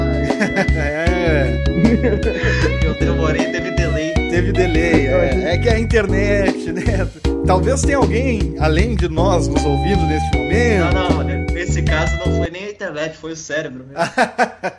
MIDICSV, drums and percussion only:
0, 0, Header, 1, 2, 480
1, 0, Start_track
1, 0, Key_signature, 5, "minor"
1, 0, Tempo, 771208
1, 665, Time_signature, 4, 2, 24, 8
1, 7752, End_track
2, 0, Start_track
2, 0, Title_t, "Drums"
2, 75, Note_on_c, 9, 38, 32
2, 137, Note_off_c, 9, 38, 0
2, 183, Note_on_c, 9, 42, 78
2, 187, Note_on_c, 9, 38, 105
2, 246, Note_off_c, 9, 42, 0
2, 249, Note_off_c, 9, 38, 0
2, 425, Note_on_c, 9, 46, 71
2, 426, Note_on_c, 9, 36, 77
2, 488, Note_off_c, 9, 36, 0
2, 488, Note_off_c, 9, 46, 0
2, 664, Note_on_c, 9, 42, 87
2, 665, Note_on_c, 9, 36, 108
2, 726, Note_off_c, 9, 42, 0
2, 728, Note_off_c, 9, 36, 0
2, 908, Note_on_c, 9, 42, 58
2, 970, Note_off_c, 9, 42, 0
2, 1032, Note_on_c, 9, 36, 80
2, 1094, Note_off_c, 9, 36, 0
2, 1148, Note_on_c, 9, 42, 86
2, 1151, Note_on_c, 9, 38, 104
2, 1210, Note_off_c, 9, 42, 0
2, 1214, Note_off_c, 9, 38, 0
2, 1385, Note_on_c, 9, 42, 66
2, 1387, Note_on_c, 9, 36, 71
2, 1447, Note_off_c, 9, 42, 0
2, 1449, Note_off_c, 9, 36, 0
2, 1628, Note_on_c, 9, 36, 82
2, 1628, Note_on_c, 9, 42, 83
2, 1690, Note_off_c, 9, 36, 0
2, 1690, Note_off_c, 9, 42, 0
2, 1753, Note_on_c, 9, 36, 86
2, 1815, Note_off_c, 9, 36, 0
2, 1870, Note_on_c, 9, 42, 58
2, 1932, Note_off_c, 9, 42, 0
2, 2108, Note_on_c, 9, 42, 81
2, 2112, Note_on_c, 9, 38, 97
2, 2170, Note_off_c, 9, 42, 0
2, 2174, Note_off_c, 9, 38, 0
2, 2350, Note_on_c, 9, 36, 76
2, 2350, Note_on_c, 9, 46, 74
2, 2412, Note_off_c, 9, 36, 0
2, 2412, Note_off_c, 9, 46, 0
2, 2590, Note_on_c, 9, 36, 105
2, 2590, Note_on_c, 9, 42, 78
2, 2652, Note_off_c, 9, 36, 0
2, 2652, Note_off_c, 9, 42, 0
2, 2716, Note_on_c, 9, 42, 37
2, 2778, Note_off_c, 9, 42, 0
2, 2829, Note_on_c, 9, 42, 55
2, 2892, Note_off_c, 9, 42, 0
2, 2954, Note_on_c, 9, 42, 37
2, 2955, Note_on_c, 9, 36, 73
2, 3016, Note_off_c, 9, 42, 0
2, 3018, Note_off_c, 9, 36, 0
2, 3069, Note_on_c, 9, 42, 79
2, 3073, Note_on_c, 9, 38, 107
2, 3131, Note_off_c, 9, 42, 0
2, 3135, Note_off_c, 9, 38, 0
2, 3309, Note_on_c, 9, 36, 75
2, 3309, Note_on_c, 9, 42, 55
2, 3372, Note_off_c, 9, 36, 0
2, 3372, Note_off_c, 9, 42, 0
2, 3550, Note_on_c, 9, 36, 88
2, 3550, Note_on_c, 9, 42, 76
2, 3612, Note_off_c, 9, 36, 0
2, 3612, Note_off_c, 9, 42, 0
2, 3674, Note_on_c, 9, 42, 38
2, 3675, Note_on_c, 9, 36, 86
2, 3736, Note_off_c, 9, 42, 0
2, 3738, Note_off_c, 9, 36, 0
2, 3790, Note_on_c, 9, 42, 54
2, 3852, Note_off_c, 9, 42, 0
2, 4029, Note_on_c, 9, 42, 76
2, 4033, Note_on_c, 9, 38, 110
2, 4091, Note_off_c, 9, 42, 0
2, 4095, Note_off_c, 9, 38, 0
2, 4269, Note_on_c, 9, 46, 75
2, 4270, Note_on_c, 9, 36, 72
2, 4273, Note_on_c, 9, 38, 33
2, 4332, Note_off_c, 9, 46, 0
2, 4333, Note_off_c, 9, 36, 0
2, 4335, Note_off_c, 9, 38, 0
2, 4508, Note_on_c, 9, 42, 89
2, 4511, Note_on_c, 9, 36, 98
2, 4571, Note_off_c, 9, 42, 0
2, 4573, Note_off_c, 9, 36, 0
2, 4749, Note_on_c, 9, 42, 58
2, 4811, Note_off_c, 9, 42, 0
2, 4876, Note_on_c, 9, 36, 81
2, 4938, Note_off_c, 9, 36, 0
2, 4990, Note_on_c, 9, 42, 90
2, 4993, Note_on_c, 9, 38, 103
2, 5052, Note_off_c, 9, 42, 0
2, 5056, Note_off_c, 9, 38, 0
2, 5231, Note_on_c, 9, 36, 77
2, 5232, Note_on_c, 9, 42, 65
2, 5293, Note_off_c, 9, 36, 0
2, 5294, Note_off_c, 9, 42, 0
2, 5471, Note_on_c, 9, 36, 91
2, 5471, Note_on_c, 9, 42, 88
2, 5533, Note_off_c, 9, 36, 0
2, 5533, Note_off_c, 9, 42, 0
2, 5596, Note_on_c, 9, 36, 83
2, 5658, Note_off_c, 9, 36, 0
2, 5713, Note_on_c, 9, 42, 61
2, 5775, Note_off_c, 9, 42, 0
2, 5950, Note_on_c, 9, 42, 78
2, 5954, Note_on_c, 9, 38, 112
2, 6012, Note_off_c, 9, 42, 0
2, 6016, Note_off_c, 9, 38, 0
2, 6190, Note_on_c, 9, 36, 71
2, 6190, Note_on_c, 9, 46, 73
2, 6252, Note_off_c, 9, 36, 0
2, 6252, Note_off_c, 9, 46, 0
2, 6429, Note_on_c, 9, 36, 98
2, 6429, Note_on_c, 9, 42, 80
2, 6491, Note_off_c, 9, 42, 0
2, 6492, Note_off_c, 9, 36, 0
2, 6554, Note_on_c, 9, 42, 36
2, 6616, Note_off_c, 9, 42, 0
2, 6667, Note_on_c, 9, 42, 57
2, 6729, Note_off_c, 9, 42, 0
2, 6791, Note_on_c, 9, 42, 32
2, 6793, Note_on_c, 9, 36, 86
2, 6854, Note_off_c, 9, 42, 0
2, 6856, Note_off_c, 9, 36, 0
2, 6906, Note_on_c, 9, 42, 72
2, 6909, Note_on_c, 9, 38, 107
2, 6968, Note_off_c, 9, 42, 0
2, 6972, Note_off_c, 9, 38, 0
2, 7146, Note_on_c, 9, 42, 55
2, 7148, Note_on_c, 9, 36, 74
2, 7208, Note_off_c, 9, 42, 0
2, 7210, Note_off_c, 9, 36, 0
2, 7276, Note_on_c, 9, 38, 33
2, 7339, Note_off_c, 9, 38, 0
2, 7384, Note_on_c, 9, 42, 72
2, 7386, Note_on_c, 9, 36, 83
2, 7446, Note_off_c, 9, 42, 0
2, 7449, Note_off_c, 9, 36, 0
2, 7509, Note_on_c, 9, 42, 36
2, 7511, Note_on_c, 9, 36, 78
2, 7571, Note_off_c, 9, 42, 0
2, 7574, Note_off_c, 9, 36, 0
2, 7624, Note_on_c, 9, 42, 56
2, 7686, Note_off_c, 9, 42, 0
2, 7752, End_track
0, 0, End_of_file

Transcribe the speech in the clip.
Ah, é. Eu demorei, teve delay. Teve delay. É, é, que a internet, né? Talvez tenha alguém além de nós nos ouvindo neste momento. Não, não, nesse caso não foi nem a internet, foi o cérebro mesmo.